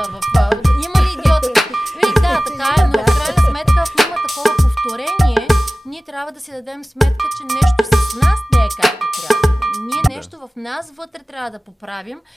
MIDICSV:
0, 0, Header, 1, 2, 480
1, 0, Start_track
1, 0, Tempo, 606061
1, 1713, Time_signature, 4, 2, 24, 8
1, 7981, End_track
2, 0, Start_track
2, 0, Title_t, "Drums"
2, 32, Note_on_c, 9, 82, 46
2, 111, Note_off_c, 9, 82, 0
2, 175, Note_on_c, 9, 82, 70
2, 178, Note_on_c, 9, 67, 75
2, 254, Note_off_c, 9, 82, 0
2, 257, Note_off_c, 9, 67, 0
2, 273, Note_on_c, 9, 36, 96
2, 274, Note_on_c, 9, 82, 66
2, 285, Note_on_c, 9, 77, 83
2, 353, Note_off_c, 9, 36, 0
2, 353, Note_off_c, 9, 82, 0
2, 364, Note_off_c, 9, 77, 0
2, 410, Note_on_c, 9, 37, 91
2, 489, Note_off_c, 9, 37, 0
2, 512, Note_on_c, 9, 36, 89
2, 513, Note_on_c, 9, 82, 56
2, 518, Note_on_c, 9, 67, 74
2, 591, Note_off_c, 9, 36, 0
2, 592, Note_off_c, 9, 82, 0
2, 598, Note_off_c, 9, 67, 0
2, 654, Note_on_c, 9, 82, 78
2, 733, Note_off_c, 9, 82, 0
2, 752, Note_on_c, 9, 36, 96
2, 752, Note_on_c, 9, 67, 78
2, 753, Note_on_c, 9, 82, 71
2, 831, Note_off_c, 9, 36, 0
2, 831, Note_off_c, 9, 67, 0
2, 832, Note_off_c, 9, 82, 0
2, 993, Note_on_c, 9, 36, 95
2, 995, Note_on_c, 9, 82, 54
2, 996, Note_on_c, 9, 67, 83
2, 1072, Note_off_c, 9, 36, 0
2, 1075, Note_off_c, 9, 67, 0
2, 1075, Note_off_c, 9, 82, 0
2, 1133, Note_on_c, 9, 82, 73
2, 1212, Note_off_c, 9, 82, 0
2, 1229, Note_on_c, 9, 82, 76
2, 1240, Note_on_c, 9, 37, 94
2, 1240, Note_on_c, 9, 39, 98
2, 1308, Note_off_c, 9, 82, 0
2, 1319, Note_off_c, 9, 37, 0
2, 1319, Note_off_c, 9, 39, 0
2, 1376, Note_on_c, 9, 67, 74
2, 1455, Note_off_c, 9, 67, 0
2, 1474, Note_on_c, 9, 82, 50
2, 1553, Note_off_c, 9, 82, 0
2, 1607, Note_on_c, 9, 37, 106
2, 1611, Note_on_c, 9, 82, 79
2, 1619, Note_on_c, 9, 67, 80
2, 1686, Note_off_c, 9, 37, 0
2, 1690, Note_off_c, 9, 82, 0
2, 1698, Note_off_c, 9, 67, 0
2, 1713, Note_on_c, 9, 36, 110
2, 1713, Note_on_c, 9, 37, 102
2, 1713, Note_on_c, 9, 82, 73
2, 1792, Note_off_c, 9, 36, 0
2, 1792, Note_off_c, 9, 37, 0
2, 1792, Note_off_c, 9, 82, 0
2, 1859, Note_on_c, 9, 67, 82
2, 1938, Note_off_c, 9, 67, 0
2, 1952, Note_on_c, 9, 82, 47
2, 2031, Note_off_c, 9, 82, 0
2, 2095, Note_on_c, 9, 82, 71
2, 2098, Note_on_c, 9, 67, 76
2, 2174, Note_off_c, 9, 82, 0
2, 2177, Note_off_c, 9, 67, 0
2, 2194, Note_on_c, 9, 36, 96
2, 2195, Note_on_c, 9, 82, 68
2, 2204, Note_on_c, 9, 77, 86
2, 2273, Note_off_c, 9, 36, 0
2, 2274, Note_off_c, 9, 82, 0
2, 2284, Note_off_c, 9, 77, 0
2, 2330, Note_on_c, 9, 37, 92
2, 2409, Note_off_c, 9, 37, 0
2, 2432, Note_on_c, 9, 36, 87
2, 2433, Note_on_c, 9, 46, 81
2, 2433, Note_on_c, 9, 82, 57
2, 2437, Note_on_c, 9, 37, 99
2, 2438, Note_on_c, 9, 67, 76
2, 2511, Note_off_c, 9, 36, 0
2, 2512, Note_off_c, 9, 46, 0
2, 2512, Note_off_c, 9, 82, 0
2, 2516, Note_off_c, 9, 37, 0
2, 2517, Note_off_c, 9, 67, 0
2, 2574, Note_on_c, 9, 82, 77
2, 2654, Note_off_c, 9, 82, 0
2, 2672, Note_on_c, 9, 36, 96
2, 2673, Note_on_c, 9, 67, 78
2, 2673, Note_on_c, 9, 82, 69
2, 2751, Note_off_c, 9, 36, 0
2, 2752, Note_off_c, 9, 67, 0
2, 2752, Note_off_c, 9, 82, 0
2, 2913, Note_on_c, 9, 36, 97
2, 2915, Note_on_c, 9, 82, 59
2, 2917, Note_on_c, 9, 67, 88
2, 2992, Note_off_c, 9, 36, 0
2, 2995, Note_off_c, 9, 82, 0
2, 2996, Note_off_c, 9, 67, 0
2, 3053, Note_on_c, 9, 82, 77
2, 3132, Note_off_c, 9, 82, 0
2, 3150, Note_on_c, 9, 82, 78
2, 3160, Note_on_c, 9, 37, 95
2, 3160, Note_on_c, 9, 39, 101
2, 3229, Note_off_c, 9, 82, 0
2, 3240, Note_off_c, 9, 37, 0
2, 3240, Note_off_c, 9, 39, 0
2, 3297, Note_on_c, 9, 67, 74
2, 3376, Note_off_c, 9, 67, 0
2, 3395, Note_on_c, 9, 46, 74
2, 3395, Note_on_c, 9, 82, 55
2, 3474, Note_off_c, 9, 46, 0
2, 3474, Note_off_c, 9, 82, 0
2, 3528, Note_on_c, 9, 37, 109
2, 3531, Note_on_c, 9, 82, 80
2, 3540, Note_on_c, 9, 67, 77
2, 3607, Note_off_c, 9, 37, 0
2, 3611, Note_off_c, 9, 82, 0
2, 3619, Note_off_c, 9, 67, 0
2, 3633, Note_on_c, 9, 36, 110
2, 3633, Note_on_c, 9, 82, 75
2, 3712, Note_off_c, 9, 36, 0
2, 3712, Note_off_c, 9, 82, 0
2, 3780, Note_on_c, 9, 67, 81
2, 3859, Note_off_c, 9, 67, 0
2, 3872, Note_on_c, 9, 82, 47
2, 3951, Note_off_c, 9, 82, 0
2, 4015, Note_on_c, 9, 82, 71
2, 4018, Note_on_c, 9, 67, 77
2, 4094, Note_off_c, 9, 82, 0
2, 4098, Note_off_c, 9, 67, 0
2, 4113, Note_on_c, 9, 36, 97
2, 4114, Note_on_c, 9, 82, 69
2, 4125, Note_on_c, 9, 77, 80
2, 4193, Note_off_c, 9, 36, 0
2, 4194, Note_off_c, 9, 82, 0
2, 4204, Note_off_c, 9, 77, 0
2, 4250, Note_on_c, 9, 37, 90
2, 4329, Note_off_c, 9, 37, 0
2, 4352, Note_on_c, 9, 36, 90
2, 4353, Note_on_c, 9, 46, 83
2, 4353, Note_on_c, 9, 82, 60
2, 4357, Note_on_c, 9, 37, 106
2, 4358, Note_on_c, 9, 67, 72
2, 4431, Note_off_c, 9, 36, 0
2, 4433, Note_off_c, 9, 46, 0
2, 4433, Note_off_c, 9, 82, 0
2, 4436, Note_off_c, 9, 37, 0
2, 4437, Note_off_c, 9, 67, 0
2, 4495, Note_on_c, 9, 82, 77
2, 4574, Note_off_c, 9, 82, 0
2, 5553, Note_on_c, 9, 36, 116
2, 5553, Note_on_c, 9, 37, 103
2, 5553, Note_on_c, 9, 82, 80
2, 5632, Note_off_c, 9, 36, 0
2, 5632, Note_off_c, 9, 37, 0
2, 5632, Note_off_c, 9, 82, 0
2, 5700, Note_on_c, 9, 67, 83
2, 5779, Note_off_c, 9, 67, 0
2, 5792, Note_on_c, 9, 82, 45
2, 5871, Note_off_c, 9, 82, 0
2, 5935, Note_on_c, 9, 82, 76
2, 5938, Note_on_c, 9, 67, 75
2, 6014, Note_off_c, 9, 82, 0
2, 6017, Note_off_c, 9, 67, 0
2, 6034, Note_on_c, 9, 36, 104
2, 6035, Note_on_c, 9, 82, 71
2, 6045, Note_on_c, 9, 77, 81
2, 6113, Note_off_c, 9, 36, 0
2, 6114, Note_off_c, 9, 82, 0
2, 6124, Note_off_c, 9, 77, 0
2, 6170, Note_on_c, 9, 37, 99
2, 6249, Note_off_c, 9, 37, 0
2, 6272, Note_on_c, 9, 36, 92
2, 6274, Note_on_c, 9, 46, 81
2, 6274, Note_on_c, 9, 82, 61
2, 6277, Note_on_c, 9, 37, 103
2, 6278, Note_on_c, 9, 67, 75
2, 6351, Note_off_c, 9, 36, 0
2, 6353, Note_off_c, 9, 46, 0
2, 6353, Note_off_c, 9, 82, 0
2, 6356, Note_off_c, 9, 37, 0
2, 6357, Note_off_c, 9, 67, 0
2, 6415, Note_on_c, 9, 82, 78
2, 6494, Note_off_c, 9, 82, 0
2, 6512, Note_on_c, 9, 36, 97
2, 6513, Note_on_c, 9, 67, 79
2, 6514, Note_on_c, 9, 82, 70
2, 6591, Note_off_c, 9, 36, 0
2, 6593, Note_off_c, 9, 67, 0
2, 6593, Note_off_c, 9, 82, 0
2, 6753, Note_on_c, 9, 36, 97
2, 6756, Note_on_c, 9, 82, 58
2, 6757, Note_on_c, 9, 67, 88
2, 6832, Note_off_c, 9, 36, 0
2, 6835, Note_off_c, 9, 82, 0
2, 6837, Note_off_c, 9, 67, 0
2, 6894, Note_on_c, 9, 82, 76
2, 6973, Note_off_c, 9, 82, 0
2, 6990, Note_on_c, 9, 82, 82
2, 6997, Note_on_c, 9, 77, 82
2, 7000, Note_on_c, 9, 37, 98
2, 7000, Note_on_c, 9, 39, 97
2, 7069, Note_off_c, 9, 82, 0
2, 7076, Note_off_c, 9, 77, 0
2, 7080, Note_off_c, 9, 37, 0
2, 7080, Note_off_c, 9, 39, 0
2, 7136, Note_on_c, 9, 67, 75
2, 7216, Note_off_c, 9, 67, 0
2, 7234, Note_on_c, 9, 46, 72
2, 7234, Note_on_c, 9, 82, 54
2, 7314, Note_off_c, 9, 46, 0
2, 7314, Note_off_c, 9, 82, 0
2, 7368, Note_on_c, 9, 37, 110
2, 7372, Note_on_c, 9, 82, 81
2, 7380, Note_on_c, 9, 67, 80
2, 7447, Note_off_c, 9, 37, 0
2, 7451, Note_off_c, 9, 82, 0
2, 7459, Note_off_c, 9, 67, 0
2, 7473, Note_on_c, 9, 36, 116
2, 7473, Note_on_c, 9, 82, 77
2, 7474, Note_on_c, 9, 37, 103
2, 7552, Note_off_c, 9, 36, 0
2, 7553, Note_off_c, 9, 37, 0
2, 7553, Note_off_c, 9, 82, 0
2, 7620, Note_on_c, 9, 67, 85
2, 7699, Note_off_c, 9, 67, 0
2, 7712, Note_on_c, 9, 82, 45
2, 7792, Note_off_c, 9, 82, 0
2, 7855, Note_on_c, 9, 82, 72
2, 7858, Note_on_c, 9, 67, 76
2, 7934, Note_off_c, 9, 82, 0
2, 7937, Note_off_c, 9, 67, 0
2, 7954, Note_on_c, 9, 36, 102
2, 7955, Note_on_c, 9, 82, 72
2, 7981, Note_off_c, 9, 36, 0
2, 7981, Note_off_c, 9, 82, 0
2, 7981, End_track
0, 0, End_of_file